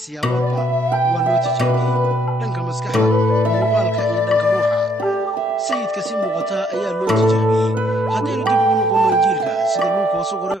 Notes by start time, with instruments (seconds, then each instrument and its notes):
0.23 guzheng B2, hammered dulcimer B4, xiao B4, high woodblock
0.27 dizi B4
0.41 xiao D5, dizi D5
0.53 xiao G5, dizi G5
0.57 hammered dulcimer E5, xiao E5
0.62 dizi E5
0.92 hammered dulcimer G5, xiao G5, dizi G5, low woodblock
1.22 xiao E5, dizi G5
1.26 hammered dulcimer E5, dizi E5
1.43 xiao D5, hammered dulcimer D5
1.59 guzheng B2, xiao B4, dizi B4, hammered dulcimer B4, high woodblock
1.69 hammered dulcimer B4
1.74 hammered dulcimer B4
1.82 hammered dulcimer B4
1.88 hammered dulcimer B4
1.95 hammered dulcimer B4
2.04 hammered dulcimer B4
2.11 hammered dulcimer B4
2.28 low woodblock
2.89 hammered dulcimer B4
2.94 guzheng A2, xiao A4, hammered dulcimer A4, dizi A4, high woodblock
3.11 dizi B4, xiao B4
3.30 xiao D5
3.45 hammered dulcimer E5, dizi E5, xiao E5
3.54 dizi D5
3.61 dizi E5, low woodblock
3.98 xiao D5, hammered dulcimer D5, dizi D5
4.31 high woodblock
5.00 hammered dulcimer G4, xiao G4, low woodblock
5.26 xiao D6
5.33 hammered dulcimer E5, xiao E5 G5 A5
5.69 hammered dulcimer D5, high woodblock
5.74 xiao D5
6.05 hammered dulcimer D5, xiao D5
6.22 hammered dulcimer E5, xiao E5
6.28 xiao D5
6.33 xiao E5
6.40 xiao D5, hammered dulcimer D5
6.73 xiao B4, hammered dulcimer B4
7.07 guzheng A2, xiao A4, hammered dulcimer A4, high woodblock
7.16 xiao G4
7.20 xiao A4, hammered dulcimer A4
7.74 xiao B4, hammered dulcimer B4
8.08 xiao A5
8.22 xiao D4
8.28 xiao E4 G4
8.35 xiao A4
8.40 xiao D5 E5
8.44 xiao G5, hammered dulcimer G5, high woodblock
8.76 xiao G5
8.92 xiao A5
9.09 xiao G5, hammered dulcimer G5
9.40 xiao E5, hammered dulcimer G5
9.46 hammered dulcimer E5
9.74 xiao D5
9.79 hammered dulcimer D5, high woodblock
10.43 xiao D5
10.51 low woodblock